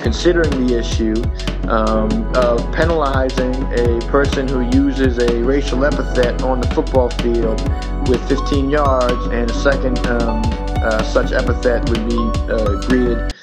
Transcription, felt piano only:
X:1
M:4/4
L:1/16
Q:"Swing 16ths" 1/4=126
K:F#m
V:1 name="Felt piano"
[E,A,B,G]3 [E,A,B,G]12- [E,A,B,G] | [E,A,B,G]3 [E,A,B,G]12- [E,A,B,G] | [E,A,B,G]3 [E,A,B,G]12- [E,A,B,G] | [E,A,B,G]3 [E,A,B,G]8- [E,A,B,G]3 [E,A,B,G]2 |
[D,F,B,F]3 [D,F,B,F]12- [D,F,B,F] | [D,F,B,F]3 [D,F,B,F]12- [D,F,B,F] | [D,F,B,F]3 [D,F,B,F]12- [D,F,B,F] |]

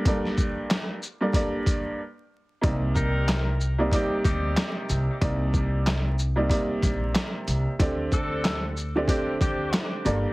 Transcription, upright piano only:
X:1
M:4/4
L:1/16
Q:"Swing 16ths" 1/4=93
K:Cdor
V:1 name="Upright piano"
[G,,G,B,Ad]6 z [G,,G,B,Ad] [G,,G,B,Ad]4 z4 | [C,G,B,Ed]6 z [C,G,B,Ed] [C,G,B,Ed]6- [C,G,B,Ed] z | [C,G,B,Ed]6 z [C,G,B,Ed] [C,G,B,Ed]6- [C,G,B,Ed] z | [D,A,CGd]6 z [D,A,CGd] [D,A,CGd]6 [G,,G,B,Ad]2 |]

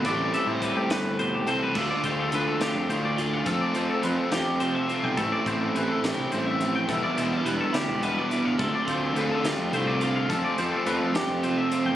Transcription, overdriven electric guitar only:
X:1
M:6/8
L:1/8
Q:3/8=70
K:Am
V:1 name="Overdriven electric guitar"
[A,,E,A,CEA]4- [A,,E,A,CEA] [A,,E,A,CEA] | [D,A,DF] [A,DF] [D,A,DF] [A,DF] [D,A,DF] [A,DF] | [F,A,CF] [A,CF] [F,A,CF] [A,CF] [F,A,CF] [A,CF] | [A,,E,A,CE] [A,CE] [E,A,CE] [A,CE] [E,A,CE] [A,CE] |
[E,G,B,E] [G,B,E] [E,G,B,E] [G,B,E] [E,G,B,E] [G,B,E] | [D,A,DF] [A,DF] [D,A,DF] [A,DF] [D,A,DF] [A,DF] | [F,A,CF] [A,CF] [F,A,CF] [A,CF] [F,A,CF] [A,CF] |]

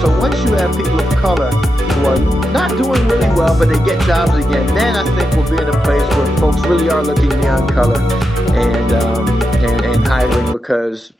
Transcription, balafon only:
X:1
M:4/4
L:1/16
Q:"Swing 16ths" 1/4=114
K:Bm
V:1 name="Balafon"
z2 [Bd] [GB] [FA] z [GB] [Bd] [Bd]2 z3 [GB] z [GB] | z2 [Bd] [GB] [FA] z [GB] [Bd] [ce]2 z3 [^Ac] z [FA] | z2 [Bd] [GB] [FA] z [GB] [Bd] [Bd]2 z3 [GB] z [GB] | z2 [Bd] [GB] [FA] z [GB] [Bd] [ce]2 z3 [^Ac] z [FA] |
z2 [Bd] [GB] [FA] z [GB] [Bd] [Bd]2 z3 [GB] z [GB] |]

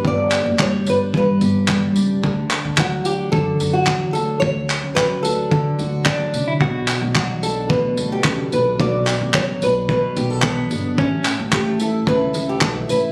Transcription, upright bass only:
X:1
M:4/4
L:1/16
Q:1/4=110
K:Bm
V:1 name="Upright bass" clef=bass
G,,,3 F,,,3 G,,,3 z G,,,4 C,,2 | D,,2 z D,,4- D,, F,,2 F,,2 E,,2 D,,2 | D,,3 C,,3 D,,2 D,2 D,,2 z D,, D,2 | B,,,2 z B,,,4- B,,, D,,2 D,,2 C,,2 B,,,2 |
B,,,3 A,,,3 B,,,3 z B,,,4 G,,,2 | A,,,2 z A,,,4- A,,, C,,2 C,,2 B,,,2 A,,,2 |]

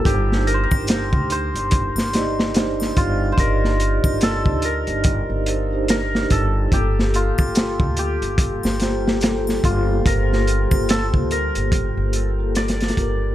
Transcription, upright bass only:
X:1
M:4/4
L:1/16
Q:"Swing 16ths" 1/4=72
K:Gm
V:1 name="Upright bass" clef=bass
G,,,3 G,,,2 D,,2 G,,,2 G,,,4- G,,, G,,,2 | G,,,3 G,,,2 D,,2 G,,,2 G,,,4- G,,, G,,,2 | G,,,3 G,,,2 D,,2 G,,,2 G,,,4- G,,, G,,,2 | G,,,3 G,,,2 D,,2 G,,,2 G,,,4- G,,, G,,,2 |]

